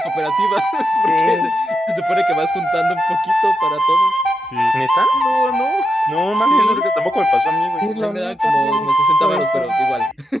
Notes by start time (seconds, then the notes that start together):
0.01 E5
0.08 G5
0.27 B5
0.57 G5
0.74 A5
1.68 E5
2.00 F5
2.32 G5
2.63 F5
2.96 A5
3.28 A5
3.60 C6
3.77 C6
4.25 G5
4.57 A5
4.89 C6
5.21 A5
5.52 G5
5.85 A5
6.17 A5
6.32 C6
6.81 E5
7.12 G5
7.46 A5
7.77 G5
8.40 A5
8.72 C6
8.88 C6
9.37 E5
9.68 G5
9.99 A5